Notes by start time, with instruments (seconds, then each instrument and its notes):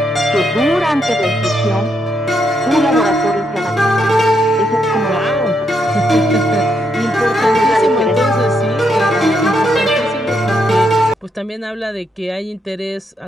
Already playing: tanpura D2 A2 D3, sitar D5
0.11 tanpura D3
0.15 sitar F5
0.36 sitar D#5
0.58 sitar D5
0.66 tanpura D2
0.80 sitar D5
1.02 sitar F5
1.23 tanpura A2, sitar D#5
1.43 tanpura A2, sitar D5
1.65 sitar D5
1.85 sitar D5
1.99 tanpura D3
2.06 sitar D5
2.27 sitar F4
2.50 sitar D5
2.56 tanpura D3
2.71 sitar D#4
2.92 sitar F4
3.10 tanpura D2
3.56 sitar F4
3.66 tanpura A2
3.77 sitar G4
3.98 sitar A4
4.03 sitar G4
4.09 sitar A4
4.19 tanpura D3, sitar A4
4.76 tanpura D3
4.83 sitar G4
5.04 sitar D5
5.25 sitar D5
5.33 tanpura D2
5.46 sitar D5
5.68 sitar F4
5.86 tanpura A2, sitar D5
6.09 sitar D#4
6.30 sitar F4
6.43 tanpura D3
6.52 sitar D5
6.94 sitar F4
6.99 tanpura D3
7.14 sitar G4
7.34 sitar A4
7.53 tanpura D2, sitar A4
7.77 sitar D5
7.98 sitar D5
8.08 tanpura A2
8.16 sitar G4
8.60 tanpura D3, sitar D5
8.79 sitar A#4
8.90 sitar A4
8.99 sitar G4
9.11 sitar F4
9.18 tanpura D3, sitar D#4
9.32 sitar F4
9.42 sitar G4
9.53 sitar A4
9.64 sitar A#4
9.73 tanpura D2, sitar C5
9.86 sitar D5
9.96 sitar A4
10.27 tanpura A2, sitar F4
10.48 sitar G4
10.69 sitar A4
10.82 tanpura D3
10.90 sitar A4